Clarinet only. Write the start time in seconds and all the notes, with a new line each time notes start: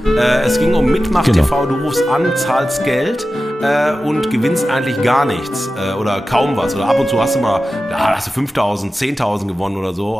0.05 A4
0.31 D5
0.44 B4
0.87 A4
0.99 G4
1.95 B4
2.24 C5
2.51 D5
3.05 B4
3.18 A4
4.15 A4
4.42 B4
4.70 C5
4.98 B4
5.24 A4
5.36 G4
6.34 A4
6.62 B4
6.89 C#5
7.44 C#5
7.71 D5
7.98 E5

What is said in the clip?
Äh, es ging um Mitmach-TV, genau. du rufst an, zahlst Geld äh, und gewinnst eigentlich gar nichts äh, oder kaum was. Oder ab und zu hast du mal, ja, hast du 5.000, 10.000 gewonnen oder so,